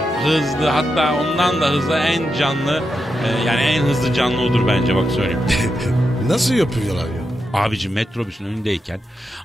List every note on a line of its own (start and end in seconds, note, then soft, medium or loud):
0.00 0.51 E2 medium
0.00 0.36 C#3 medium
0.00 0.14 A#3 medium
0.00 0.26 A#3 medium
0.00 0.36 A#3 medium
0.00 0.53 C#4 medium
0.00 0.14 E4 medium
0.00 0.53 F#4 medium
0.00 0.14 G#4 loud
0.00 0.14 E5 loud
0.00 0.14 G#5 medium
0.00 0.15 G#5 loud
0.00 0.15 G#5 medium
0.00 0.54 C#6 medium
0.13 0.34 F#3 medium
0.13 0.34 C#4 medium
0.13 0.22 A#4 loud
0.13 0.21 F#5 medium
0.13 0.33 A#5 loud
0.13 0.34 A#5 medium
0.34 0.54 A#3 medium
0.34 0.54 E4 medium
0.34 0.54 G#4 medium
0.34 0.54 E5 medium
0.34 0.54 G#5 medium
0.34 0.53 G#5 medium
0.34 0.54 G#5 loud
0.53 1.36 D#2 medium
0.53 0.93 D#3 medium
0.53 0.73 F#3 medium
0.53 0.93 F#3 medium
0.53 0.93 B3 medium
0.53 2.21 B3 medium
0.53 0.73 D#4 medium
0.53 0.93 F#4 medium
0.53 0.94 F#4 medium
0.53 0.95 D#5 medium
0.53 0.94 F#5 loud
0.53 0.96 F#5 medium
0.53 0.95 F#5 loud
0.53 2.16 D#6 medium
0.74 0.95 B3 medium
0.74 0.95 F#4 medium
0.94 1.34 D#3 medium
0.94 1.15 F#3 medium
0.94 1.34 F#3 medium
0.94 1.35 B3 medium
0.94 1.15 D#4 medium
0.94 1.36 D#4 medium
0.94 1.34 F#4 medium
0.94 1.35 B4 loud
0.94 1.36 D#5 medium
0.94 1.35 D#5 loud
1.15 1.36 B3 medium
1.15 1.36 F#4 medium
1.35 2.80 F#1 medium
1.35 1.94 F#2 loud
1.35 1.76 D#3 medium
1.35 1.76 F#3 medium
1.35 1.55 F#3 medium
1.35 1.66 B3 medium
1.35 1.43 C#4 medium
1.35 1.55 D#4 medium
1.35 1.66 F#4 medium
1.35 1.56 A#4 loud
1.35 1.57 C#5 medium
1.35 1.57 C#5 loud
1.35 1.46 C#5 loud
1.55 1.77 A#3 medium
1.55 1.77 B3 medium
1.55 1.77 F#4 medium
1.55 1.66 A#4 medium
1.55 1.76 A#4 medium
1.55 1.77 A#4 medium
1.76 2.18 D#3 medium
1.76 2.18 F#3 medium
1.76 1.98 F#3 medium
1.76 1.98 B3 medium
1.76 2.18 B3 medium
1.76 1.98 D#4 medium
1.76 2.18 F#4 medium
1.76 1.86 F#4 medium
1.76 1.97 B4 medium
1.76 1.86 B4 medium
1.76 1.98 B4 medium
1.97 2.19 G#3 medium
1.97 2.18 B3 medium
1.97 2.19 E4 medium
1.97 2.18 F#4 medium
1.97 2.07 G#4 medium
1.97 2.18 G#4 medium
1.97 2.19 G#4 medium
2.17 2.25 F#2 soft
2.17 2.60 E3 medium
2.17 2.38 F#3 medium
2.17 2.83 G3 medium
2.17 2.60 G3 medium
2.17 2.61 A#3 medium
2.17 2.60 C#4 medium
2.17 2.38 E4 medium
2.17 2.60 F#4 medium
2.17 2.60 A#4 loud
2.17 2.63 A#4 medium
2.17 2.62 A#4 medium
2.17 2.82 E6 medium
2.27 2.33 F#2 soft
2.34 2.42 F#2 soft
2.34 2.60 G3 medium
2.34 2.60 F#4 medium
2.43 2.50 F#2 medium
2.51 2.59 F#2 medium
2.60 2.67 F#2 medium
2.60 2.83 E3 medium
2.60 2.83 F#3 medium
2.60 2.83 G3 medium
2.60 3.04 C#4 medium
2.60 2.71 C#4 medium
2.60 2.83 E4 medium
2.60 2.83 F#4 medium
2.60 3.05 A#4 medium
2.60 3.04 C#5 medium
2.60 3.05 C#5 medium
2.68 2.75 F#2 medium
2.76 2.83 F#2 medium
2.82 2.91 F#2 medium
2.82 3.04 G3 medium
2.82 3.05 F#4 medium
2.92 3.00 F#2 medium
3.04 7.18 B1 medium
3.04 3.13 B2 loud
3.04 7.18 D#3 medium
3.04 7.18 F#3 medium
3.04 7.18 B3 medium
3.04 7.18 D#4 medium
3.04 7.18 F#4 medium
3.04 7.17 B4 medium
3.04 7.18 B4 medium
3.04 7.18 B5 medium
3.13 3.20 B2 loud
3.20 3.27 B2 loud
3.27 3.33 B2 medium
3.33 3.40 B2 loud
3.41 3.47 B2 loud
3.47 3.54 B2 loud
3.54 3.61 B2 loud
3.61 3.68 B2 loud
3.68 3.75 B2 loud
3.75 3.82 B2 loud
3.83 3.89 B2 loud
3.89 3.96 B2 loud
3.96 4.03 B2 loud
4.03 4.10 B2 loud
4.10 4.17 B2 loud
4.17 4.24 B2 loud
4.25 4.32 B2 loud
4.32 4.39 B2 loud
4.40 4.47 B2 loud
4.47 4.54 B2 loud
4.54 4.61 B2 medium
4.61 4.68 B2 loud
4.68 4.75 B2 loud
4.75 4.82 B2 loud
4.82 4.89 B2 medium
4.89 4.96 B2 loud
4.97 5.04 B2 medium
5.04 5.11 B2 loud
5.11 5.17 B2 loud
5.17 5.24 B2 loud
5.24 5.31 B2 loud
5.31 5.38 B2 loud
5.38 5.45 B2 loud
5.46 5.53 B2 loud
5.53 5.60 B2 loud
5.61 5.68 B2 loud
5.68 5.75 B2 loud
5.75 5.82 B2 loud
5.82 5.88 B2 loud
5.88 5.96 B2 loud
5.96 6.03 B2 loud
6.03 6.09 B2 loud
6.09 6.16 B2 medium
6.17 6.24 B2 loud
6.24 6.31 B2 loud
6.31 6.38 B2 loud
6.39 6.45 B2 loud
6.45 6.52 B2 loud
6.52 6.59 B2 medium
6.59 6.66 B2 loud
6.67 6.74 B2 loud
6.74 6.81 B2 loud
6.81 6.88 B2 loud
6.88 6.95 B2 loud
6.95 7.02 B2 loud
7.03 7.10 B2 loud
7.10 7.17 B2 loud
7.17 7.24 B2 loud
7.24 7.31 B2 loud
7.31 7.37 B2 loud
7.37 7.44 B2 medium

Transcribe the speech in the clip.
hızlı hatta ondan da hızlı en canlı e, yani en hızlı canlı odur bence bak söyleyeyim. Nasıl yapıyorlar ya? Abici metrobüsün önündeyken